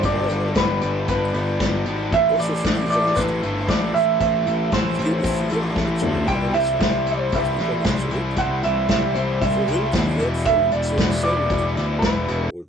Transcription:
0.03 picked electric bass G1, overdriven electric guitar G2 D3 G3 B3 D4 G4, clean electric guitar D5, kick, closed hi-hat
0.29 picked electric bass G1, overdriven electric guitar G3 B3 D4 G4, closed hi-hat
0.55 picked electric bass G1, overdriven electric guitar G3 B3 D4 G4, clean electric guitar B4, kick, snare, closed hi-hat
0.81 picked electric bass G1, overdriven electric guitar G2 D3 G3 B3 D4 G4, closed hi-hat
1.07 picked electric bass G1, overdriven electric guitar G3 B3 D4 G4, clean electric guitar B4, kick, closed hi-hat
1.33 picked electric bass G1, overdriven electric guitar G2 D3 G3 B3 D4 G4, closed hi-hat
1.59 picked electric bass G1, overdriven electric guitar G3 B3 D4 G4, kick, snare, closed hi-hat
1.86 picked electric bass G#1, overdriven electric guitar G3 B3 D4 G4, closed hi-hat
2.12 picked electric bass A1, overdriven electric guitar A2 E3 A3 C4 E4, clean electric guitar E5, kick, closed hi-hat
2.38 picked electric bass A1, overdriven electric guitar A3 C4 E4, clean electric guitar D5, closed hi-hat
2.64 picked electric bass A1, overdriven electric guitar E3 A3 C4 E4, kick, snare, closed hi-hat
2.89 overdriven electric guitar A2 E3 A3 C4 E4, clean electric guitar D5, closed hi-hat
3.06 snare
3.16 picked electric bass A1, overdriven electric guitar E3 A3 C4 E4, clean electric guitar B4, kick, closed hi-hat
3.42 picked electric bass G1, overdriven electric guitar A2 E3 A3 C4 E4, closed hi-hat
3.68 picked electric bass A1, overdriven electric guitar E3 A3 C4 E4, clean electric guitar D5, kick, snare, closed hi-hat
3.94 picked electric bass A1, overdriven electric guitar A3 C4 E4, clean electric guitar E5, closed hi-hat
4.20 picked electric bass A1, overdriven electric guitar A2 E3 A3 C4 E4, clean electric guitar E5, kick, closed hi-hat
4.46 picked electric bass A1, overdriven electric guitar A3 C4 E4, closed hi-hat
4.72 picked electric bass A1, overdriven electric guitar E3 A3 C4 E4, clean electric guitar C5, kick, snare, closed hi-hat
4.98 picked electric bass A1, overdriven electric guitar A2 E3 A3 C4 E4, closed hi-hat
5.24 picked electric bass A1, overdriven electric guitar E3 A3 C4 E4, kick, closed hi-hat
5.50 picked electric bass A1, overdriven electric guitar A2 E3 A3 C4 E4, closed hi-hat
5.76 picked electric bass A1, overdriven electric guitar E3 A3 C4 E4, kick, snare
6.02 picked electric bass D2, overdriven electric guitar A3 C4 E4, mid tom
6.15 floor tom
6.27 picked electric bass C2, overdriven electric guitar C3 E3 G3 C4 E4, clean electric guitar G5, kick, closed hi-hat
6.54 picked electric bass C2, overdriven electric guitar G3 C4 E4, clean electric guitar E5, closed hi-hat
6.80 picked electric bass C2, overdriven electric guitar E3 G3 C4 E4, clean electric guitar E5, kick, snare, closed hi-hat
7.06 overdriven electric guitar C3 E3 G3 C4 E4, clean electric guitar C5, closed hi-hat
7.32 picked electric bass C2, overdriven electric guitar E3 G3 C4 E4, clean electric guitar E5, kick, closed hi-hat
7.58 picked electric bass A1, overdriven electric guitar C3 E3 G3 C4 E4, snare, closed hi-hat
7.84 picked electric bass C2, overdriven electric guitar E3 G3 C4 E4, kick, snare, closed hi-hat
8.11 picked electric bass C2, overdriven electric guitar G3 C4 E4, closed hi-hat
8.36 picked electric bass C2, overdriven electric guitar C3 E3 G3 C4 E4, clean electric guitar F#5, kick, closed hi-hat
8.63 picked electric bass C2, overdriven electric guitar G3 C4 E4, clean electric guitar E5, closed hi-hat
8.89 picked electric bass C2, overdriven electric guitar E3 G3 C4 E4, clean electric guitar E5, kick, snare, closed hi-hat
9.15 picked electric bass C2, overdriven electric guitar C3 E3 G3 C4 E4, clean electric guitar C5, closed hi-hat
9.42 picked electric bass C2, overdriven electric guitar E3 G3 C4 E4, clean electric guitar E5, kick, closed hi-hat
9.67 picked electric bass C2, overdriven electric guitar C3 E3 G3 C4 E4, closed hi-hat
9.93 picked electric bass D#2, overdriven electric guitar E3 G3 C4 E4, kick, snare, closed hi-hat
10.19 picked electric bass E1, overdriven electric guitar E2 B2 E3 G3 B3 E4, closed hi-hat
10.45 picked electric bass E1, overdriven electric guitar E2 B2 E3 G3 B3 E4, clean electric guitar E5, kick, closed hi-hat
10.71 picked electric bass E1, overdriven electric guitar E3 G3 B3 E4, clean electric guitar D5, closed hi-hat
10.98 picked electric bass E1, overdriven electric guitar E3 G3 B3 E4, kick, snare, closed hi-hat
11.23 overdriven electric guitar E2 B2 E3 G3 B3 E4, clean electric guitar D5, closed hi-hat
11.50 picked electric bass E1, overdriven electric guitar E3 G3 B3 E4, kick, closed hi-hat
11.75 picked electric bass D2, overdriven electric guitar E2 B2 E3 G3 B3 E4, snare, closed hi-hat
11.99 picked electric bass E1, overdriven electric guitar E3 G3, clean electric guitar B4, kick, closed hi-hat
12.03 overdriven electric guitar B3 E4, snare
12.28 picked electric bass E1, overdriven electric guitar E3 G3 B3 E4, closed hi-hat
12.44 clean electric guitar A4

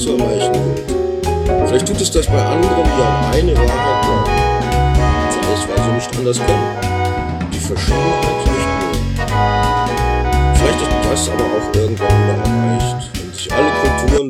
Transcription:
0.06 upright piano A#3 B3 F#4, muted upright bass stroke, ride
0.18 upright bass B1, upright piano G#4 B4 D#5 G#5, kick, ride
0.40 upright piano F#4 B4 D#5 F#5
0.53 upright bass C#2, upright piano D#4 G#4 B4 D#5, kick, hi-hat pedal, ride
0.75 muted upright bass stroke, ride
0.87 upright bass D#2, upright piano C#4 F#4 G4, kick, ride
1.23 upright bass E2, upright piano G#5, kick, hi-hat pedal, ride
1.27 upright piano G#4
1.46 upright piano F#4 C#5 D#5 F#5, kick, ride
1.58 upright bass F#2, upright piano D#4 G4 A#4 D#5, high tom
1.70 high tom
1.81 high tom
1.92 upright bass G2, snare, hi-hat pedal
2.16 kick, crash
2.26 upright bass G#2, trombone section B3 D#4 F#4, trumpet section D#4 G#4 B4 F5 F#5, kick
2.62 upright bass D#2, kick, hi-hat pedal, ride
2.85 trombone section D#3 F#3 B3, trumpet section G#4 D#5 F#5 B5, kick, crash
2.97 upright bass C#2
3.21 snare
3.32 upright bass B1, kick, hi-hat pedal, ride
3.55 trombone section A#3, trumpet section F#4 B4 D#5 A#5, kick, ride
3.66 upright bass G#1, trombone section D#3 F#3 B3, trumpet section G#4 D#5 F#5 B5, kick, ride
4.02 upright bass A#1, kick, hi-hat pedal, ride
4.14 upright bass G#1
4.23 upright bass F#1, trombone section B2 D#3 G#3, trumpet section F#4 B4 D#5 G#5, ride
4.37 upright bass B1, kick, ride
4.59 trombone section B3 D#4 F#4, trumpet section D#4 G#4 B4 F#5, snare
4.71 upright bass C#2, kick, hi-hat pedal, ride
4.94 trombone section F#3 B3 D#4, trumpet section B3 F#4 G#4 D#5, kick, crash
5.08 upright bass D#2
5.18 snare
5.30 muted upright bass stroke, snare
5.42 upright bass F#2, kick, hi-hat pedal, ride
5.65 trombone section F#3 B3 D#4, trumpet section B3 F#4 G#4 D#5, muted upright bass stroke
5.76 upright bass A#2, kick, ride
5.99 muted upright bass stroke
6.12 upright bass B2, kick, hi-hat pedal, ride
6.35 trombone section B2 D#3 G#3, trumpet section F#4 B4 D#5 G#5, snare, ride
6.47 upright bass G#2, kick, ride
6.70 trombone section B3 D#4 F#4, trumpet section D#4 B4 F#5
6.75 trumpet section G#4
6.82 upright bass F#2, kick, hi-hat pedal, ride
7.05 ride
7.17 upright bass E2, high tom
7.29 high tom
7.41 high tom
7.52 upright bass D#2, floor tom, hi-hat pedal
7.64 floor tom
7.76 floor tom
7.87 upright bass C#2, trombone section B2 E3 G#3, trumpet section E4 B4 C#5 G#5, kick, crash
8.11 muted upright bass stroke
8.22 upright bass B1, kick, hi-hat pedal, ride
8.46 trombone section E3 G#3 C#4, trumpet section B4 E5 G#5 C#6, kick, crash
8.57 upright bass E1
8.80 muted upright bass stroke, ride
8.92 upright bass F#1, kick, hi-hat pedal, ride
9.16 trombone section A#3, trumpet section F#4 B4 D#5 A#5, ride
9.27 upright bass G#1, trombone section D#3 F#3 B3, trumpet section G#4 D#5 F#5 B5, kick, ride
9.62 upright bass A#1, kick, hi-hat pedal, ride
9.75 snare
9.86 trombone section B2 D#3 G#3, trumpet section F#4 B4 D#5 G#5, snare, ride
9.97 upright bass B1, kick, ride
10.23 trombone section B3 D#4 F#4, trumpet section D#4 G#4 B4 F#5
10.32 upright bass C#2, kick, hi-hat pedal, ride
10.55 trombone section F#3 B3 D#4, trumpet section B3 F#4 G#4 D#5, kick, crash
10.68 upright bass D#2
10.80 upright bass B1
10.91 upright bass G#1, kick, ride
11.03 upright bass E2, kick, hi-hat pedal, ride
11.26 trombone section F#3 B3 D#4, trumpet section B3 F#4 G#4 D#5, ride
11.38 upright bass F#2, kick, ride
11.62 muted upright bass stroke
11.73 upright bass G2, kick, hi-hat pedal, ride
11.97 trombone section B2 D#3 G#3, trumpet section F#4 B4 D#5 G#5, ride
12.09 upright bass G#2, kick, ride
12.33 trombone section G#3 D#4 F#4, trumpet section D#4 G#4 B4 F#5
12.44 upright bass A#2, kick, hi-hat pedal, ride
12.79 upright bass B2, kick, ride
13.02 muted upright bass stroke
13.14 upright bass F#2, kick, hi-hat pedal, ride
13.38 ride
13.49 upright bass E2, trombone section B2 D3 G#3, trumpet section E4 B4 D5 G#5, kick, ride
13.73 snare
13.84 upright bass D2, kick, hi-hat pedal, ride
14.08 trombone section G#3 B3 E4, trumpet section D4 G#4 B4 E5, kick, crash

